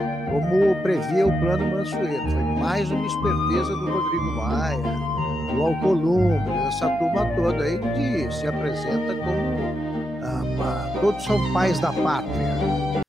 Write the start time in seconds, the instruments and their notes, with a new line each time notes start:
Already playing: harp D3 G#3 A#3 G#4 A#4, flute section G5
0.12 harp A#4
0.28 double bass section D#2, cello section D#2, harp D#3, flute section F5
0.43 harp D#4, flute section D#5
0.61 viola section A#3, violin section D#4 G4, harp A#4
0.78 harp D#4
0.94 harp A#3, viola section A#3, violin section D#4 G4, flute section G5
1.10 harp A#4, flute section F5
1.26 cello section D#2, double bass section D#2, harp D#3, flute section D#5
1.43 harp D#4
1.59 viola section A#3, violin section D#4 G4, harp A#4
1.77 harp D#4
1.92 viola section A#3, harp A#3, violin section D#4 G4, flute section G5
2.09 harp A#4, flute section A#5
2.24 double bass section D#2, cello section D#2, harp D#3, flute section G#5
2.40 harp D#4
2.56 viola section C4, violin section D#4 G#4, harp C5
2.74 harp D#4, flute section A#5
2.90 viola section C4, harp C4, violin section D#4 G#4, flute section C6
3.06 harp C5
3.21 cello section D#2, double bass section D#2, harp D#3, flute section D#6
3.37 harp D#4
3.53 viola section C4, violin section D#4 G#4, harp C5, flute section D6
3.70 harp D#4
3.86 viola section C4, harp C4, violin section D#4 G#4, flute section C6
4.02 harp C5
4.17 double bass section D2, cello section D2, harp D3, flute section D6
4.35 harp A#3
4.50 viola section A#3, violin section F4 G#4, harp G#4
4.67 harp A#3, flute section A#5
4.83 harp G#3, viola section A#3, violin section F4 G#4, flute section C6
5.00 harp G#4
5.15 cello section D#2, double bass section D#2, harp D#3, flute section A#5
5.31 harp D#4
5.48 viola section A#3, violin section D#4 G4, harp A#4
5.64 harp D#4, flute section G5
5.82 viola section A#3, harp A#3, violin section D#4 G4
5.99 harp A#4
6.14 double bass section G#1, cello section G#2, harp G#2, flute section F5
6.29 harp C4, flute section G5
6.46 viola section C4, violin section F4 G#4, harp G#4, flute section G#5
6.65 harp C4
6.81 harp G#3, viola section C4, violin section F4 G#4, flute section F5
6.98 harp G#4
7.14 double bass section A#1, harp A#2, cello section A#2, flute section D#5
7.29 harp A#3, flute section D5
7.47 viola section A#3, violin section D#4 G4, harp G4, flute section A#4
7.63 harp A#3, flute section C5
7.82 double bass section A#1, cello section A#2, harp A#2, viola section A#3, violin section F4 G#4, flute section D5
7.99 harp F4 G#4
8.15 double bass section D#2, harp D#3, cello section D#3, flute section D#5
8.33 harp D#4
8.51 viola section A#3, violin section G4, harp A#4
8.70 harp D#4, violin section G#4
8.87 harp A#3, viola section A#3, violin section G4 A#4
9.05 harp A#4
9.21 double bass section D#2, cello section D#3, harp D#3, violin section G4
9.39 harp D#4
9.57 viola section A#3, violin section F4 G4, harp A#4
9.75 violin section D#4, harp D#4
9.94 harp A#3, viola section A#3, violin section G4
10.11 harp A#4
10.26 double bass section C2, harp C3, cello section C3
10.34 harp G3
10.43 harp C4, violin section D#5
10.52 harp D#4
10.60 viola section G3 D#4, french horn section C4 D#4, violin section G4 C5 F5
10.68 harp C5
10.77 harp D#5
10.86 harp G5
10.94 viola section G3 D#4, french horn section C4 D#4, violin section G4 C5 G5, harp D#5
11.03 harp C5
11.11 harp D#4
11.19 harp C4
11.26 double bass section C2, cello section C3, harp C3, violin section C6
11.35 harp G3
11.44 harp C4, violin section A#5
11.52 harp D#4
11.60 viola section G3 D#4, french horn section C4 D#4, harp G4, violin section G4 C5
11.70 harp C5
11.78 harp D#5, violin section G#5
11.87 harp G5
11.95 viola section G3 D#4, french horn section C4 D#4, violin section G4 C5 G5, harp D#5
12.03 harp C5
12.12 harp D#4
12.19 harp C4
12.27 double bass section D2, cello section D3, harp D3, violin section F5
12.35 harp B3
12.43 harp D4
12.52 harp G4
12.59 viola section G3 D4, french horn section B3 G4, violin section G4 B4 G5, harp B4
12.68 harp D5
12.77 harp G5
12.86 harp B5
12.93 viola section G3 D4, french horn section B3 G4, violin section G4 B4 F5, harp G5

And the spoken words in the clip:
como previa o plano Mansueto. Foi mais uma esperteza do Rodrigo Maia, do Alcolumbre, dessa turma toda aí que se apresenta como ah, todos são pais da pátria.